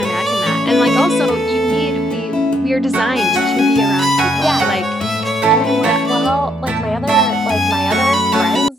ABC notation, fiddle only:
X:1
M:3/4
L:1/8
Q:"Swing" 1/4=145
K:A
V:1 name="Fiddle"
c d c B c B | A4 z2 | z3 g f g | a b g =g f c |
e c A B c d | z4 e f | g a c' b a b |]